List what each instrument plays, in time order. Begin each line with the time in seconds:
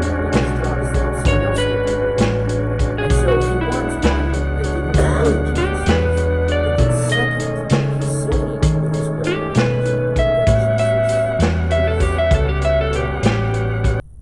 Already playing: fingered electric bass E2, tonewheel organ G#3 C#4 D4 F#4
0.00 tine electric piano D4 F#4 G#4 C#5, closed hi-hat
0.31 fingered electric bass B1, tine electric piano D4 F#4 G#4 C#5, snare, closed hi-hat
0.61 tine electric piano D4 F#4 G#4 C#5, closed hi-hat
0.92 tine electric piano D4 F#4 G#4 C#5, kick, closed hi-hat
1.24 fingered electric bass G#1, tine electric piano D4 F#4 G#4 B4, electric slide guitar C#5, kick, closed hi-hat
1.55 tine electric piano D4 F#4 G#4 C#5, electric slide guitar B4, closed hi-hat
1.86 tine electric piano D4 F#4 G#4 C#5, closed hi-hat
2.16 fingered electric bass A1, tine electric piano D4 F#4 G#4 C#5, closed hi-hat
2.21 snare
2.47 tine electric piano D4 F#4 G#4 C#5, closed hi-hat
2.79 tine electric piano D4 F#4 G#4 C#5, kick, closed hi-hat
2.98 electric slide guitar G#4
3.10 fingered electric bass B1, tonewheel organ G#3 B3 D4 F#5, tine electric piano D4 F#4 G#4 C#5, kick, closed hi-hat
3.28 electric slide guitar F#4
3.40 tine electric piano D4 F#4 G#4 C#5, closed hi-hat
3.61 electric slide guitar E4
3.71 tine electric piano D4 F#4 G#4 C#5, closed hi-hat
4.02 fingered electric bass C#2, tine electric piano D4 F#4 G#4 D5, electric slide guitar E4, snare, closed hi-hat
4.32 tine electric piano D4 F#4 G#4 C#5, closed hi-hat
4.64 tine electric piano D4 F#4 G#4 C#5, closed hi-hat
4.94 fingered electric bass D2, tine electric piano D4 F#4 G#4 C#5, kick, closed hi-hat
5.25 tine electric piano D4 F#4 G#4 C#5, closed hi-hat
5.55 tine electric piano D4 F#4 G#4 C#5, electric slide guitar G4, closed hi-hat
5.86 fingered electric bass E2, tine electric piano D4 F#4 G#4 C#5, electric slide guitar B4, snare, closed hi-hat
6.16 tine electric piano D4 F#4 G#4 C#5, closed hi-hat
6.48 tine electric piano D4 F#4 G#4 C#5, closed hi-hat
6.52 electric slide guitar D5
6.78 fingered electric bass B2, tonewheel organ A#3 D4 E4 A4, tine electric piano D#4 G#4 A4 C#5, kick, closed hi-hat
7.08 tonewheel organ D#3 G#3 A3 C#4, tine electric piano D#4 G#4 A4 C#5, closed hi-hat
7.12 electric slide guitar D#5
7.38 tine electric piano D#4 G#4 A4 C#5, closed hi-hat
7.70 fingered electric bass C#3, tine electric piano D#4 G#4 A4 C#5, snare, closed hi-hat
8.00 tine electric piano D#4 G#4 A4 C#5, closed hi-hat
8.30 tine electric piano D#4 G#4 A4 C#5, kick, closed hi-hat
8.62 fingered electric bass D#3, tine electric piano D#4 G#4 A4 C#5, kick, closed hi-hat
8.92 tine electric piano D#4 G#4 A4 C#5, closed hi-hat
9.23 tine electric piano D#4 G#4 A4 C#5, electric slide guitar G4, closed hi-hat
9.55 fingered electric bass B2, tine electric piano D#4 G#4 A4 C#5, electric slide guitar B4, snare, closed hi-hat
9.85 tine electric piano D#4 G#4 A4 C#5, closed hi-hat
10.16 tine electric piano D#4 G#4 A4 D#5, electric slide guitar E5, kick, closed hi-hat
10.47 fingered electric bass A2, tonewheel organ G3 B3 C#4 F#5, tine electric piano F#4 G4 B4 C#5, kick, closed hi-hat
10.78 tine electric piano F#4 G4 B4 C#5, electric slide guitar E5, closed hi-hat
11.08 tine electric piano F#4 G4 B4 C#5, closed hi-hat
11.38 fingered electric bass E2, tine electric piano F#4 G4 B4 C#5, closed hi-hat
11.42 snare
11.69 tine electric piano F#4 G4 B4 C#5, electric slide guitar E5, closed hi-hat
11.87 electric slide guitar A4
12.00 tine electric piano F#4 G4 B4 C#5, electric slide guitar G4, kick, closed hi-hat
12.18 electric slide guitar E5
12.30 fingered electric bass C#2, tine electric piano F#4 G4 B4 C#5, kick, closed hi-hat
12.35 electric slide guitar A4
12.49 electric slide guitar G4
12.60 tine electric piano F#4 G4 B4 C#5, closed hi-hat
12.65 electric slide guitar E5
12.81 electric slide guitar A4
12.90 tine electric piano F#4 G4 B4 C#5, closed hi-hat
12.96 electric slide guitar G4
13.21 fingered electric bass A1, tine electric piano F#4 G4 B4 C#5, closed hi-hat
13.26 electric slide guitar G4, snare
13.52 tine electric piano F#4 G4 B4 C#5, closed hi-hat
13.82 tine electric piano F#4 G4 B4 C#5, kick, closed hi-hat